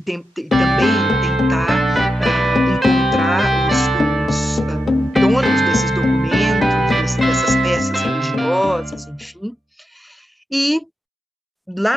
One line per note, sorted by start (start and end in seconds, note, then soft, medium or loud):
0.51 0.79 C2 medium
0.51 0.67 C4 loud
0.51 0.80 G4 medium
0.51 0.82 D5 loud
0.80 1.08 G2 medium
0.80 0.96 C4 medium
0.80 1.65 A4 medium
0.80 1.65 C5 medium
1.10 1.63 C2 medium
1.10 1.26 B3 medium
1.39 1.55 C4 medium
1.68 1.94 B1 medium
1.68 1.84 D4 medium
1.68 1.96 D4 medium
1.68 1.98 A4 medium
1.96 2.75 B1 medium
1.96 2.13 D4 medium
1.96 2.07 G4 medium
1.96 2.04 B4 medium
2.23 2.42 B3 medium
2.23 2.80 B4 medium
2.23 2.79 D5 medium
2.56 2.71 C4 medium
2.82 3.11 C2 loud
2.82 3.00 C4 loud
2.82 3.38 G4 medium
2.82 3.38 C5 medium
3.13 3.39 G2 medium
3.13 3.29 C4 medium
3.39 3.94 C2 medium
3.39 3.69 G4 medium
3.39 3.69 C5 medium
3.69 3.87 C4 medium
3.69 4.83 A4 medium
3.69 4.82 D5 medium
3.99 4.25 D2 medium
3.99 4.16 D4 medium
4.28 5.06 D2 medium
4.28 4.44 D4 medium
4.58 4.74 B3 medium
4.87 5.03 C4 medium
5.16 5.42 C2 loud
5.16 5.32 C4 loud
5.16 5.24 G4 medium
5.16 5.24 D5 medium
5.43 5.71 G2 medium
5.43 5.61 C4 medium
5.43 6.27 A4 medium
5.43 6.34 C5 medium
5.74 6.26 C2 loud
5.74 5.90 B3 medium
6.03 6.19 C4 medium
6.31 6.59 B1 medium
6.31 6.59 D4 medium
6.31 6.49 D4 medium
6.31 6.61 A4 medium
6.61 7.39 B1 medium
6.61 6.77 D4 medium
6.61 6.88 G4 medium
6.61 6.89 B4 medium
6.90 7.06 B3 medium
6.90 6.98 B4 medium
6.90 6.99 D5 medium
7.19 7.35 C4 medium
7.19 7.90 C5 medium
7.23 7.94 E5 loud
7.48 7.75 C2 loud
7.48 7.64 C4 medium
7.77 8.04 G2 medium
7.77 7.93 C4 medium
7.94 8.33 C5 medium
7.94 8.34 E5 medium
8.05 8.58 C3 medium
8.05 8.21 B3 medium
8.34 8.50 C4 medium
8.34 9.49 D5 medium
8.38 9.49 F5 medium
8.63 8.91 D2 medium
8.63 8.80 D4 medium
8.92 9.71 D2 medium
8.92 9.09 D4 medium
9.21 9.37 B3 medium